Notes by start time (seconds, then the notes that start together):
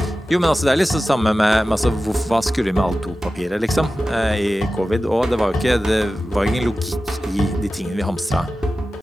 0.13 bombo rim, djembe tone, high conga
0.28 cowbell, djembe slap
0.44 cowbell, djembe slap, high conga
0.59 djembe bass
0.75 cowbell, djembe tone
0.90 bombo rim, bombo low, djembe slap, high conga, low conga
1.06 cowbell
1.21 cowbell, djembe bass
1.36 djembe tone, high conga
1.52 cowbell, djembe slap, high conga
1.68 djembe tone
1.83 bombo rim, bombo low, cowbell, djembe tone, high conga, djembe bass, low conga
1.98 djembe slap, djembe tone
2.14 cowbell, djembe slap, djembe tone
2.28 bombo rim, cowbell, djembe slap, high conga
2.45 bombo rim, djembe slap, high conga, djembe tone
2.60 cowbell, djembe tone, high conga
2.76 bombo rim, bombo low, djembe slap, djembe tone, high conga, low conga
2.92 cowbell, djembe tone
3.07 cowbell, djembe bass
3.22 bombo rim, djembe slap, high conga, djembe bass
3.38 bombo rim, cowbell, djembe slap, high conga
3.53 djembe slap
3.69 bombo rim, bombo low, cowbell, high conga, djembe bass, low conga, shekere
3.77 djembe tone
3.83 bombo rim, djembe slap, high conga, djembe tone, shekere
3.99 cowbell, djembe slap, djembe tone
4.07 djembe slap
4.15 cowbell, high conga
4.23 djembe tone
4.30 djembe slap, djembe bass
4.46 cowbell, djembe tone
4.61 bombo rim, bombo low, djembe slap, high conga, low conga, shekere
4.77 cowbell
4.92 cowbell, djembe bass
5.08 high conga, djembe tone
5.23 cowbell, djembe slap, high conga
5.39 djembe slap
5.54 bombo rim, bombo low, cowbell, high conga, djembe bass, low conga, shekere
5.70 bombo rim, djembe tone, high conga, shekere
5.85 cowbell, djembe slap
6.01 cowbell, djembe slap, high conga
6.17 djembe bass
6.32 cowbell, djembe tone
6.46 bombo rim, bombo low, djembe slap, high conga, low conga, shekere
6.62 cowbell, djembe slap
6.78 cowbell, djembe bass
6.92 djembe tone, high conga
7.08 cowbell, djembe slap, high conga
7.24 djembe slap
7.39 bombo rim, bombo low, cowbell, high conga, low conga, djembe bass, shekere
7.54 bombo rim, high conga, djembe tone, shekere
7.70 cowbell, djembe slap
7.85 cowbell, high conga
8.01 djembe bass
8.16 cowbell, djembe tone
8.30 bombo rim, bombo low, djembe slap, high conga, low conga, shekere
8.48 cowbell
8.63 cowbell, djembe tone, djembe bass
8.78 high conga, djembe tone
8.93 cowbell, djembe slap, high conga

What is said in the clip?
Jo, men altså, det er litt det samme med, med altså, Hva skulle vi med alt dopapiret, liksom, eh, i covid? Og det var jo ikke, det var ingen logikk i de tingene vi hamstra